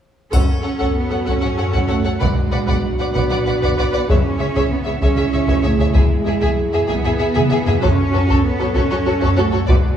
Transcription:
0.32 double bass section F#2, cello section C#4, french horn section F#4 A4, viola section A4, violin section C#5 F#5, taiko, triangle
0.63 double bass section F#2, viola section A4, violin section C#5 F#5
0.79 double bass section F#2, viola section A4, violin section C#5 F#5, taiko
0.96 cello section B3
1.10 double bass section F#2, viola section A4, violin section C#5 F#5
1.26 double bass section F#2, cello section C#4, viola section A4, violin section C#5 F#5, taiko
1.41 double bass section F#2, viola section A4, violin section C#5 F#5
1.57 double bass section F#2, viola section A4, violin section C#5 F#5
1.73 double bass section F#2, viola section A4, violin section C#5 F#5, taiko
1.88 double bass section F#2, cello section A3, viola section A4, violin section C#5 F#5
2.04 double bass section F#2, viola section A4, violin section C#5 F#5
2.19 double bass section B1, cello section G#3, french horn section D4 F#4, viola section B4, violin section D5 F#5, taiko
2.51 double bass section B1, viola section B4, violin section D5 F#5
2.67 double bass section B1, viola section B4, violin section D5 F#5, taiko
2.85 cello section F#3
2.99 double bass section B1, viola section B4, violin section D5 F#5
3.14 double bass section B1, cello section B3, viola section B4, violin section D5 F#5, taiko
3.29 double bass section B1, viola section B4, violin section D5 F#5
3.46 double bass section B1, viola section B4, violin section D5 F#5
3.62 double bass section B1, viola section B4, violin section D5 F#5, taiko
3.77 double bass section B1, viola section B4, violin section D5 F#5
3.93 double bass section B1, viola section B4, violin section D5 F#5
4.09 double bass section C#2, cello section C#4, french horn section E4 G#4, viola section G#4, violin section C#5 E5, taiko
4.39 double bass section C#2, viola section G#4, violin section C#5 E5
4.55 double bass section C#2, viola section G#4, violin section C#5 E5, taiko
4.71 cello section B3
4.85 double bass section C#2, viola section G#4, violin section C#5 E5
5.01 double bass section C#2, cello section C#4, viola section G#4, violin section C#5 E5, taiko
5.16 double bass section C#2, viola section G#4, violin section C#5 E5
5.32 double bass section C#2, viola section G#4, violin section C#5 E5
5.47 double bass section C#2, viola section G#4, violin section C#5 E5, taiko
5.62 double bass section C#2, cello section A3, viola section G#4, violin section C#5 E5
5.78 double bass section C#2, viola section G#4, violin section C#5 E5
5.94 double bass section E2, cello section G#3, viola section G#4, violin section G#4 E5, taiko
6.25 double bass section E2, viola section G#4, violin section G#4 E5
6.41 double bass section E2, viola section G#4, violin section G#4 E5, taiko
6.58 cello section F#3
6.73 double bass section E2, violin section G#4 E5, viola section G#4
6.88 double bass section E2, cello section B3, violin section G#4 E5, viola section G#4, taiko
7.04 double bass section E2, violin section G#4 E5, viola section G#4
7.18 double bass section E2, violin section G#4 E5, viola section G#4
7.34 double bass section E2, violin section G#4 E5, viola section G#4, taiko mid
7.50 double bass section E2, viola section G#4, violin section G#4 E5, taiko mid
7.65 double bass section E2, viola section G#4, violin section G#4 E5, taiko low
7.81 double bass section F#2, cello section C#4, viola section F#4, violin section A4 C#5, french horn section A4 C#5, taiko
8.12 double bass section F#2, viola section F#4, violin section A4 C#5
8.28 double bass section F#2, viola section F#4, violin section A4 C#5, taiko
8.45 cello section B3
8.59 double bass section F#2, viola section F#4, violin section A4 C#5
8.75 double bass section F#2, cello section C#4, viola section F#4, violin section A4 C#5, taiko
8.90 double bass section F#2, viola section F#4, violin section A4 C#5
9.06 double bass section F#2, viola section F#4, violin section A4 C#5
9.20 double bass section F#2, viola section F#4, violin section A4 C#5, taiko
9.36 double bass section F#2, cello section A3, viola section F#4, violin section A4 C#5
9.52 double bass section F#2, viola section F#4, violin section A4 C#5
9.67 double bass section B1, cello section G#3, viola section F#4, french horn section F#4 D5, violin section B4 D5, taiko

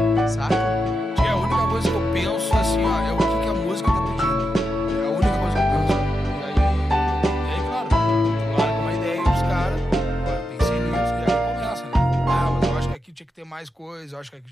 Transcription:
Already playing: upright bass A1, steel-string acoustic guitar A2 E3 A3 C#4 E4 C#5, string section C#3 E3 A3 E4, upright piano C#5 E5
0.15 steel-string acoustic guitar A3 E4, upright piano D5 F#5, snare
0.49 steel-string acoustic guitar A3 C#4 E4 C#5, honky-tonk piano E4 A4 C#5, upright piano C#5 F#5, snare, hi-hat pedal
0.85 snare
1.18 upright bass E1, upright piano E5 B5, kick, snare
1.35 snare
1.44 upright piano B5
1.50 steel-string acoustic guitar A3 C#4 E4 C#5, upright piano A5 C#6, snare
1.68 snare
1.84 steel-string acoustic guitar A3 C#4 E4 C#5, honky-tonk piano E4 A4 B4, snare, hi-hat pedal
2.18 steel-string acoustic guitar A3 C#4 E4 C#5, snare
2.51 upright bass A1, steel-string acoustic guitar A2 E3 A3 C#4 E4 C#5, upright piano E5 A5, kick, snare
2.70 snare
2.84 steel-string acoustic guitar A3 C#4 E4 C#5, upright piano G5 B5, snare
3.18 steel-string acoustic guitar A3 C#4 E4 C#5, honky-tonk piano E4 A4 B4, upright piano E5 B5, snare, hi-hat pedal
3.54 snare
3.84 upright bass E1, upright piano A5 C#6, kick, snare
4.05 snare
4.19 steel-string acoustic guitar A3 C#4 E4 C#5, upright piano C#6 E6, snare
4.38 snare
4.55 steel-string acoustic guitar A3 C#4 E4 C#5, honky-tonk piano E4 A4 C#5, snare, hi-hat pedal
4.88 steel-string acoustic guitar A3 C#4 E4 C#5, snare
5.21 upright bass G1, string section D3 G3 B3 G4, steel-string acoustic guitar G3 D4 G4 B4, upright piano D5 F#5, kick, snare
5.55 steel-string acoustic guitar D4 G4 B4, upright piano E5 G5, snare
5.89 steel-string acoustic guitar G3 D4 G4 B4, honky-tonk piano G4 B4 D5, snare, hi-hat pedal
6.24 snare
6.57 upright bass D2, upright piano D5 G5, kick, snare
6.90 steel-string acoustic guitar D4 G4 B4, upright piano F#5 A5, snare
7.07 snare
7.23 steel-string acoustic guitar G3 D4 G4 B4, honky-tonk piano G4 B4 D5, snare, hi-hat pedal
7.57 steel-string acoustic guitar D4 G4 B4, snare
7.90 upright bass A1, steel-string acoustic guitar A2 E3 A3 C#4 E4 C#5, string section C#3 E3 A3 E4, upright piano E5 B5, kick, snare
8.08 snare
8.24 steel-string acoustic guitar A3 C#4 E4 C#5, snare
8.58 steel-string acoustic guitar A3 C#4 E4 C#5, honky-tonk piano A4 C#5 E5, upright piano E5 A5, snare, hi-hat pedal
8.93 snare
9.18 upright piano C6
9.24 upright bass F1, string section C3 F3 D#4, steel-string acoustic guitar F3 C4 D#4 A4 C5, upright piano F5 A5, kick, snare
9.43 snare
9.59 steel-string acoustic guitar D#4 A4 C5, snare
9.76 snare
9.92 steel-string acoustic guitar C4 D#4 A4 C5, honky-tonk piano A4 C5 F5, snare, hi-hat pedal
10.26 steel-string acoustic guitar D#4 A4 C5, snare
10.59 upright bass A#1, steel-string acoustic guitar A#2 F3 A#3 D4 F4 A#4, upright piano A#4 D5, kick, snare
10.93 steel-string acoustic guitar A#3 D4 F4 A#4, upright piano D5 F5, snare
11.26 steel-string acoustic guitar A#3 D4 F4 A#4, honky-tonk piano A#4 D5 F5, upright piano D5 F5, snare, hi-hat pedal
11.61 snare
11.93 upright bass F1, upright piano F5 A#5, kick, snare
12.11 snare
12.27 steel-string acoustic guitar A#3 D4 F4 A#4, upright piano G#5 C6, snare
12.45 snare
12.62 steel-string acoustic guitar A#3 D4 F4 A#4, honky-tonk piano A#4 D5 F5, snare, hi-hat pedal

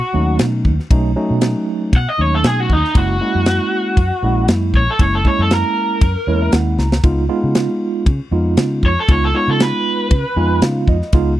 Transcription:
Already playing: overdriven electric guitar F#4
0.13 fingered electric bass D#2, tine electric piano F#3 A3 C#4 D#4
0.39 fingered electric bass B2, snare, ride bell
0.65 fingered electric bass D#2, kick
0.80 snare
0.91 fingered electric bass B1, tine electric piano F#3 A3 C#4 D#4, kick, ride bell
1.16 tine electric piano F#3 A3 C#4 D#4
1.30 fingered electric bass B2
1.41 snare, ride bell
1.93 fingered electric bass B2, overdriven electric guitar F#5, kick, ride bell
2.10 overdriven electric guitar D#5
2.18 fingered electric bass D#2, tine electric piano F#3 A3 C#4 D#4, overdriven electric guitar C#5
2.35 overdriven electric guitar A4
2.44 fingered electric bass B2, overdriven electric guitar G#4, snare, ride bell
2.60 overdriven electric guitar F#4
2.69 fingered electric bass D#2, overdriven electric guitar D#4, kick
2.84 snare
2.95 fingered electric bass F#1, tine electric piano G#3 A#3 C#4 E4, overdriven electric guitar F#4, kick, ride bell
3.21 tine electric piano G#3 A#3 C#4 E4
3.35 fingered electric bass F#2
3.46 snare, ride bell
3.97 fingered electric bass F#2, kick, ride bell
4.23 fingered electric bass A#1, tine electric piano G#3 A#3 C#4 E4
4.48 fingered electric bass F#2, snare, ride bell
4.74 fingered electric bass A#1, overdriven electric guitar C#5, kick
4.91 overdriven electric guitar A4
4.99 fingered electric bass F#1, tine electric piano G#3 A#3 C#4 E4, overdriven electric guitar C#5, kick, ride bell
5.15 overdriven electric guitar A4
5.25 tine electric piano G#3 A#3 C#4 E4, overdriven electric guitar C#5, kick
5.39 fingered electric bass F#2, overdriven electric guitar A4
5.51 overdriven electric guitar A#4, snare, ride bell
6.01 fingered electric bass F#2, kick, ride bell
6.27 fingered electric bass E2, tine electric piano G#3 A#3 C#4 E4 C#5
6.42 tine electric piano E5
6.52 fingered electric bass D#2, tine electric piano F#5, snare, ride bell
6.78 fingered electric bass C#2, tine electric piano A#5, snare
6.92 snare
7.04 fingered electric bass C#2, tine electric piano G#3 B3 D#4 F4, kick, ride bell
7.29 tine electric piano G#3 B3 D#4 F4
7.44 fingered electric bass C#3
7.55 snare, ride bell
8.06 fingered electric bass C#3, kick, ride bell
8.31 fingered electric bass F2, tine electric piano G#3 B3 D#4 F4
8.57 fingered electric bass C#3, snare, ride bell
8.83 fingered electric bass F2, overdriven electric guitar C#5, kick
9.00 overdriven electric guitar A4
9.08 fingered electric bass C#2, tine electric piano G#3 B3 D#4 F4, overdriven electric guitar C#5, kick, ride bell
9.25 overdriven electric guitar A4
9.34 tine electric piano G#3 B3 D#4 F4, overdriven electric guitar C#5
9.48 fingered electric bass C#3, overdriven electric guitar A4
9.60 overdriven electric guitar B4, snare, ride bell
10.11 fingered electric bass C#3, kick, ride bell
10.36 fingered electric bass F2, tine electric piano G#3 B3 D#4 F4 G#5
10.62 fingered electric bass C#3, tine electric piano F5, snare, ride bell
10.88 fingered electric bass F2, tine electric piano D#5, kick
11.02 snare
11.13 fingered electric bass C#2, tine electric piano G#3 B3 D#4 F4, kick, ride bell

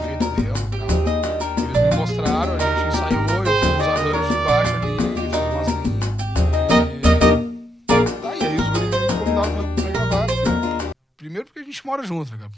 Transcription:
Already playing: upright bass D#2, cuban tres D#4
0.04 steel-string acoustic guitar G3 D4 G4, high conga
0.20 steel-string acoustic guitar D#3 G3 D4 G4, cuban tres A#4, high bongo, high conga, maracas
0.38 upright bass G#1, high bongo, high conga, maracas
0.55 muted steel-string acoustic guitar stroke, high bongo, high conga, maracas
0.71 cuban tres G4, high bongo, high conga
0.88 upright bass D#2, steel-string acoustic guitar G3 C4 D#4 G#4, high bongo, low bongo, high conga, maracas
1.05 steel-string acoustic guitar G3 C4 D#4 G#4, cuban tres D#5, high bongo, high conga, maracas
1.23 steel-string acoustic guitar D#3 G3 D4 G4, high bongo, high conga, maracas
1.40 steel-string acoustic guitar G3 D4 G4, cuban tres A#4, high bongo, high conga, maracas
1.57 steel-string acoustic guitar D#3 G3 D4 G4, high bongo, high conga, maracas
1.74 upright bass A#1, cuban tres D4, high conga, maracas
1.91 cuban tres F4, muted steel-string acoustic guitar stroke, high bongo, high conga, low conga, maracas
2.08 cuban tres G#4, high bongo, high conga
2.25 upright bass D#2, steel-string acoustic guitar F3 G#3 D4 F4, high bongo, low bongo, high conga, maracas
2.42 steel-string acoustic guitar G#3 D4 F4, cuban tres G4, high bongo, high conga, maracas
2.59 steel-string acoustic guitar D#3 G3 D4 G4, cuban tres D#4, nylon-string guitar G4, trumpet A#4, high bongo, high conga, maracas
2.76 steel-string acoustic guitar G3 D4 G4, high conga
2.93 steel-string acoustic guitar D#3 G3 D4 G4, nylon-string guitar D#4, trumpet G4, cuban tres A#4, high bongo, high conga, maracas
3.11 upright bass G#1, nylon-string guitar G4, trumpet A#4, high bongo, high conga, maracas
3.28 nylon-string guitar G4, trumpet A#4, muted steel-string acoustic guitar stroke, high bongo, high conga, maracas
3.45 nylon-string guitar G#4, trumpet C5, cuban tres G5, high bongo, high conga, maracas
3.62 upright bass D#2, steel-string acoustic guitar G3 C4 D#4 G#4, high bongo, low bongo, high conga, maracas
3.78 steel-string acoustic guitar G3 C4 D#4 G#4, nylon-string guitar A#4, trumpet D5, cuban tres D#5, high bongo, maracas
3.95 steel-string acoustic guitar D#3 G3 D4 G4, nylon-string guitar A#4, trumpet D#5, high bongo, high conga, maracas
4.13 steel-string acoustic guitar G3 D4 G4, nylon-string guitar A#4, cuban tres A#4, trumpet D5, high bongo, high conga
4.29 steel-string acoustic guitar D#3 G3 D4 G4, high bongo, high conga, maracas
4.47 upright bass A#1, cuban tres D4, high conga, maracas
4.64 cuban tres F4, muted steel-string acoustic guitar stroke, high bongo, high conga, low conga, maracas
4.82 cuban tres G#4, high bongo, high conga, low conga
4.98 upright bass D#2, steel-string acoustic guitar F3 G#3 D4 F4, high bongo, low bongo, high conga, maracas
5.15 steel-string acoustic guitar G#3 D4 F4, cuban tres G4, high bongo, high conga, maracas
5.32 steel-string acoustic guitar D#3 G3 D4 G4, cuban tres D#4, high bongo, high conga, maracas
5.51 steel-string acoustic guitar G3 D4 G4, high conga
5.67 steel-string acoustic guitar D#3 G3 D4 G4, cuban tres A#4, high bongo, high conga, maracas
5.84 upright bass G#1, high bongo, high conga, maracas
6.01 muted steel-string acoustic guitar stroke, high bongo, high conga, maracas
6.19 cuban tres G4, high bongo, high conga, maracas
6.35 upright bass D#2, steel-string acoustic guitar G3 C4 D#4 G#4, high bongo, low bongo, high conga, maracas
6.53 steel-string acoustic guitar G3 C4 D#4 G#4, cuban tres D#5, high bongo, maracas
6.69 upright bass D#2, steel-string acoustic guitar A#3 D4 D#4, cuban tres D#4 G4 A#4, nylon-string guitar A#4 D5 D#5, trumpet D#5, low bongo, high conga, maracas
7.03 upright bass D#2, steel-string acoustic guitar A#3 D4 D#4, cuban tres D#4 G4 A#4, nylon-string guitar A#4 D5 D#5, trumpet D#5, low bongo, high conga, maracas
7.20 upright bass D#2, steel-string acoustic guitar A#3 D4 D#4, cuban tres D#4 G4 A#4, nylon-string guitar A#4 D5 D#5, trumpet D#5, low bongo, high conga, maracas
7.89 upright bass A#1, steel-string acoustic guitar A#3 D4 F4, cuban tres F4 G#4 A#4, nylon-string guitar G#4 A#4 D5, trumpet D5, low bongo, high conga, maracas
8.06 steel-string acoustic guitar D#3 G3 D4 G4, high bongo, maracas
8.23 steel-string acoustic guitar G3 D4 G4, high conga
8.40 steel-string acoustic guitar D#3 G3 D4 G4, cuban tres G4, high bongo, high conga, maracas
8.57 upright bass G#1, cuban tres A#4, high bongo, high conga, maracas
8.74 cuban tres G#4, muted steel-string acoustic guitar stroke, high bongo, high conga, maracas
8.92 cuban tres C5, high bongo, high conga, maracas
9.09 upright bass D#2, steel-string acoustic guitar G3 C4 D#4 G#4, cuban tres A#4, high bongo, low bongo, high conga, maracas
9.26 steel-string acoustic guitar G3 C4 D#4 G#4, high bongo, high conga, maracas
9.42 steel-string acoustic guitar D#3 G3 D4 G4, high bongo, high conga, maracas
9.60 steel-string acoustic guitar G3 D4 G4, high bongo, high conga
9.77 steel-string acoustic guitar D#3 G3 D4 G4, cuban tres G4, high bongo, high conga, maracas
9.94 upright bass A#1, cuban tres A#4, high conga, maracas
10.11 cuban tres G#4, muted steel-string acoustic guitar stroke, high bongo, high conga, low conga, maracas
10.28 cuban tres C5, high bongo, high conga, maracas
10.45 upright bass D#2, steel-string acoustic guitar F3 G#3 D4 F4, cuban tres A#4, high bongo, low bongo, high conga, maracas
10.62 steel-string acoustic guitar G#3 D4 F4, high bongo, high conga, maracas
10.79 steel-string acoustic guitar D#3 G3 D4 G4, high bongo, high conga, maracas

